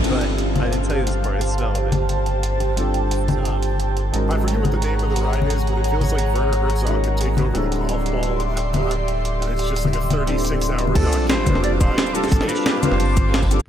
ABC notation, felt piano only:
X:1
M:4/4
L:1/8
Q:1/4=176
K:Ddor
V:1 name="Felt piano"
[G,CDFA]8- | [G,CDFA]8 | [G,CDFA]8 | [_A,_D_E_G_B]8- |
[_A,_D_E_G_B]8 | [_A,_D_E_G_B]4 [=G,C=D=E=A]4- | [G,CDEA]8- | [G,CDEA]4 [G,CDEA]4 |
[G,CDFA]3 [G,CDFB] z3 [G,CDFA] | [G,CDFA]3 [G,CDFB] z3 [G,CDFA] |]